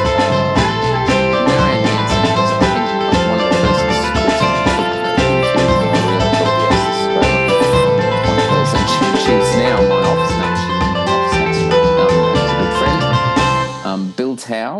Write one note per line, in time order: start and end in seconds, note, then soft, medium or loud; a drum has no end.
0.00 0.52 G1 loud
0.00 0.56 E3 medium
0.00 0.30 A3 soft
0.00 1.11 C4 medium
0.00 1.08 E4 medium
0.00 0.53 C5 medium
0.00 3.09 E5 medium
0.00 1.06 A5 medium
0.00 3.08 C6 medium
0.05 1.07 E2 medium
0.05 0.30 A4 loud
0.05 kick loud
0.05 snare soft
0.05 shekere medium
0.18 snare medium
0.18 low agogo medium
0.18 shekere soft
0.30 0.45 G3 medium
0.30 0.56 C5 medium
0.30 muted conga soft
0.30 high conga medium
0.30 low conga medium
0.30 shekere medium
0.45 0.82 A3 medium
0.55 0.79 A1 medium
0.55 1.05 E3 medium
0.55 1.05 A4 loud
0.55 0.69 B4 medium
0.55 kick loud
0.55 snare medium
0.55 high conga medium
0.55 low agogo medium
0.55 shekere loud
0.68 0.94 A4 medium
0.68 shekere soft
0.81 1.05 B1 medium
0.81 1.05 A3 medium
0.81 snare soft
0.81 shekere medium
0.95 1.07 A4 medium
0.95 shekere soft
1.06 1.30 C2 medium
1.06 1.32 G4 medium
1.06 1.45 C5 loud
1.06 3.11 G5 medium
1.06 kick medium
1.06 snare medium
1.06 low agogo medium
1.06 shekere loud
1.10 1.34 C3 medium
1.10 1.34 E3 medium
1.10 1.60 G3 medium
1.10 1.86 C4 medium
1.10 3.13 E4 medium
1.32 2.61 E3 medium
1.32 1.57 D5 medium
1.32 muted conga soft
1.32 shekere medium
1.46 1.70 C2 medium
1.46 1.86 C5 loud
1.46 snare medium
1.46 low agogo medium
1.46 shekere soft
1.58 2.36 G3 medium
1.58 1.72 C5 medium
1.58 kick loud
1.58 high conga loud
1.58 shekere loud
1.72 2.71 A1 medium
1.72 1.96 A4 medium
1.84 3.91 C4 medium
1.84 2.09 D5 loud
1.84 snare medium
1.84 muted conga soft
1.84 high conga medium
1.84 low agogo medium
1.84 shekere medium
1.98 2.09 B4 medium
2.09 3.10 G2 medium
2.09 2.34 A4 loud
2.09 2.34 E5 loud
2.09 kick loud
2.09 snare soft
2.09 shekere loud
2.23 snare medium
2.23 low agogo medium
2.23 shekere soft
2.35 2.88 G3 medium
2.35 2.60 C5 medium
2.35 2.62 C5 loud
2.35 muted conga soft
2.35 shekere medium
2.49 snare soft
2.61 3.10 E3 medium
2.61 3.09 G4 loud
2.61 2.74 B4 medium
2.61 kick loud
2.61 snare medium
2.61 high conga medium
2.61 low agogo medium
2.61 shekere loud
2.76 2.99 A4 medium
2.86 3.14 G3 medium
2.86 shekere medium
2.99 3.12 A4 medium
2.99 shekere soft
3.12 3.35 F2 loud
3.12 5.14 F2 medium
3.12 5.15 F4 medium
3.12 3.37 A4 medium
3.12 3.49 C5 loud
3.12 5.16 F5 medium
3.12 5.16 A5 medium
3.12 kick loud
3.12 snare medium
3.12 low agogo medium
3.12 shekere loud
3.38 5.14 F3 medium
3.38 3.63 D5 medium
3.38 muted conga soft
3.38 shekere medium
3.51 3.75 F2 medium
3.51 3.87 C5 loud
3.51 snare medium
3.51 low agogo medium
3.51 shekere soft
3.63 4.41 A3 medium
3.63 3.77 C5 medium
3.63 kick medium
3.63 high conga loud
3.63 low conga medium
3.63 shekere loud
3.77 4.75 D2 loud
3.77 4.02 A4 medium
3.88 5.95 C4 medium
3.88 3.97 D5 medium
3.88 muted conga soft
3.88 high conga medium
3.88 low agogo medium
3.88 shekere medium
4.04 4.15 B4 medium
4.14 4.66 C3 medium
4.14 4.39 A4 medium
4.14 4.39 E5 loud
4.14 kick medium
4.14 snare soft
4.14 shekere loud
4.28 snare medium
4.28 low agogo medium
4.28 shekere soft
4.40 5.15 A3 medium
4.40 4.65 C5 medium
4.40 4.68 D5 loud
4.40 high conga medium
4.40 low conga medium
4.40 shekere medium
4.54 snare soft
4.65 4.91 A2 medium
4.65 5.19 F4 medium
4.65 4.78 B4 medium
4.65 kick medium
4.65 snare medium
4.65 high conga medium
4.65 low agogo medium
4.65 shekere loud
4.79 5.03 A4 medium
4.91 5.17 B2 medium
4.91 shekere medium
5.04 5.16 A4 medium
5.04 shekere soft
5.17 5.41 C2 loud
5.17 5.43 C3 medium
5.17 7.23 E4 medium
5.17 5.42 G4 loud
5.17 5.56 C5 loud
5.17 9.23 E5 medium
5.17 9.24 G5 medium
5.17 kick medium
5.17 snare medium
5.17 low agogo medium
5.17 shekere loud
5.42 6.72 E3 medium
5.42 5.67 D5 medium
5.42 muted conga soft
5.42 shekere medium
5.56 5.80 C2 medium
5.56 5.95 C5 loud
5.56 snare medium
5.56 low agogo medium
5.56 shekere soft
5.68 6.98 G3 medium
5.68 5.81 C5 medium
5.68 kick loud
5.68 high conga loud
5.68 shekere loud
5.81 6.80 A1 medium
5.81 6.06 A4 medium
5.93 8.01 C4 medium
5.93 6.18 D5 loud
5.93 snare medium
5.93 muted conga soft
5.93 high conga medium
5.93 low agogo medium
5.93 shekere medium
6.08 6.19 B4 medium
6.20 7.20 G2 medium
6.20 6.44 A4 loud
6.20 6.44 E5 loud
6.20 kick medium
6.20 shekere loud
6.33 snare medium
6.33 low agogo medium
6.33 shekere soft
6.45 6.69 C5 medium
6.45 6.70 C5 medium
6.45 muted conga soft
6.45 shekere medium
6.58 snare soft
6.70 7.49 E3 medium
6.70 7.24 G4 medium
6.70 6.84 B4 medium
6.70 kick loud
6.70 snare medium
6.70 high conga medium
6.70 low agogo medium
6.70 shekere loud
6.85 7.09 A4 medium
6.95 7.74 G3 medium
6.95 shekere medium
7.10 7.22 A4 medium
7.10 shekere soft
7.21 7.45 C2 medium
7.21 7.48 C3 medium
7.21 9.27 E4 medium
7.21 7.46 G4 loud
7.21 7.47 C5 medium
7.21 kick loud
7.21 snare medium
7.21 low agogo medium
7.21 shekere loud
7.36 shekere soft
7.47 8.75 E3 medium
7.47 7.96 B4 medium
7.47 7.72 D5 medium
7.47 snare soft
7.47 muted conga soft
7.47 shekere medium
7.60 7.85 C2 medium
7.60 snare medium
7.60 low agogo medium
7.73 8.51 G3 medium
7.73 7.86 C5 medium
7.73 kick loud
7.73 high conga loud
7.73 low conga medium
7.73 shekere loud
7.86 8.85 A1 loud
7.86 8.11 A4 medium
7.86 shekere soft
7.98 9.25 C4 medium
7.98 8.73 C5 medium
7.98 muted conga soft
7.98 high conga medium
7.98 low agogo medium
7.98 shekere medium
8.12 8.23 B4 medium
8.12 shekere soft
8.24 9.25 G2 medium
8.24 8.48 A4 loud
8.24 kick medium
8.24 snare soft
8.24 shekere loud
8.38 snare medium
8.38 low agogo medium
8.38 shekere soft
8.49 9.00 G3 medium
8.49 8.74 C5 medium
8.49 muted conga soft
8.49 low conga medium
8.49 shekere medium
8.64 snare soft
8.64 shekere soft
8.75 9.24 E3 medium
8.75 8.87 B4 medium
8.75 kick loud
8.75 snare medium
8.75 high conga medium
8.75 low agogo medium
8.75 shekere loud
8.88 9.13 C5 medium
8.88 mid tom medium
8.88 shekere soft
9.01 11.32 G3 medium
9.01 9.28 G4 medium
9.01 snare medium
9.01 shekere medium
9.13 9.26 A4 medium
9.13 snare medium
9.18 shekere soft
9.25 9.39 C2 medium
9.25 10.27 C3 medium
9.25 9.79 E4 medium
9.25 9.39 G4 medium
9.25 9.51 B4 medium
9.25 10.29 E5 medium
9.25 10.29 G5 medium
9.25 kick medium
9.25 cross-stick medium
9.25 muted conga soft
9.25 low agogo medium
9.25 shekere medium
9.40 10.00 C2 medium
9.40 9.64 A4 medium
9.52 10.03 C4 medium
9.52 9.77 C5 medium
9.52 closed hi-hat medium
9.52 shekere medium
9.65 9.90 B4 medium
9.65 cross-stick medium
9.65 low agogo medium
9.65 shekere soft
9.77 10.30 E4 medium
9.77 10.01 B4 medium
9.77 kick medium
9.77 high conga medium
9.77 shekere medium
9.91 10.16 C5 medium
10.02 10.27 E2 medium
10.02 10.27 C4 medium
10.02 10.51 A4 medium
10.02 cross-stick medium
10.02 closed hi-hat medium
10.02 low agogo medium
10.02 shekere medium
10.17 10.29 C5 medium
10.17 shekere soft
10.29 10.80 F2 medium
10.29 11.28 F2 loud
10.29 11.29 F4 medium
10.29 10.42 A4 medium
10.29 11.32 C5 medium
10.29 11.32 A5 medium
10.29 kick medium
10.29 muted conga soft
10.29 high conga medium
10.29 shekere medium
10.43 10.68 B4 medium
10.43 cross-stick medium
10.43 low agogo medium
10.55 11.29 C4 medium
10.55 closed hi-hat soft
10.55 muted conga soft
10.55 shekere loud
10.69 10.93 C5 medium
10.69 shekere soft
10.80 11.06 G2 medium
10.80 kick loud
10.80 cross-stick medium
10.80 high conga medium
10.80 low agogo medium
10.80 shekere medium
10.95 11.06 D5 medium
11.06 11.32 F2 medium
11.06 11.73 G4 medium
11.06 11.32 C5 medium
11.06 closed hi-hat soft
11.06 muted conga soft
11.06 shekere medium
11.22 shekere soft
11.31 11.44 E2 loud
11.31 12.35 E2 medium
11.31 11.83 E4 medium
11.31 11.45 G4 medium
11.31 12.34 E5 medium
11.31 12.34 G5 medium
11.31 kick medium
11.31 cross-stick medium
11.31 muted conga soft
11.31 low agogo medium
11.31 shekere medium
11.46 12.05 E2 loud
11.46 11.70 A4 medium
11.57 12.10 C4 medium
11.57 closed hi-hat medium
11.57 high conga medium
11.57 shekere loud
11.71 12.06 B4 loud
11.71 11.95 B4 medium
11.71 cross-stick medium
11.71 low agogo medium
11.71 shekere soft
11.83 12.35 E4 medium
11.83 kick medium
11.83 high conga medium
11.83 shekere medium
11.97 12.21 C5 medium
12.09 12.33 E2 medium
12.09 12.33 C4 medium
12.09 12.83 A4 medium
12.09 cross-stick medium
12.09 closed hi-hat soft
12.09 low agogo medium
12.09 shekere loud
12.23 12.34 C5 medium
12.23 shekere soft
12.34 13.33 D2 medium
12.34 13.37 D3 medium
12.34 13.35 A3 medium
12.34 13.35 D4 medium
12.34 12.62 F4 medium
12.34 12.47 D5 medium
12.34 13.37 F5 medium
12.34 13.37 A5 medium
12.34 13.37 D6 medium
12.34 kick medium
12.34 snare medium
12.34 muted conga soft
12.34 low conga medium
12.34 shekere medium
12.48 12.73 B4 medium
12.48 low agogo medium
12.60 12.87 F4 medium
12.60 high tom medium
12.60 muted conga soft
12.60 shekere loud
12.75 12.99 C5 medium
12.75 shekere soft
12.86 13.13 F4 medium
12.86 kick loud
12.86 mid tom medium
12.86 high conga medium
12.86 low agogo medium
12.86 shekere medium
12.98 13.12 D5 medium
12.98 mid tom medium
13.10 13.37 C5 medium
13.10 floor tom medium
13.10 muted conga soft
13.10 shekere medium
13.15 13.36 F4 medium
13.24 floor tom medium
13.24 shekere soft
13.36 13.61 C2 medium
13.36 13.62 C3 medium
13.36 13.62 C5 medium
13.36 13.62 E5 medium
13.36 13.62 G5 medium
13.36 kick medium
13.36 snare medium
13.36 open hi-hat medium
13.36 muted conga medium
13.36 low agogo medium
13.36 shekere medium
13.41 13.62 E3 medium
13.41 13.62 G3 medium
13.41 13.63 C4 medium
13.41 13.63 E4 medium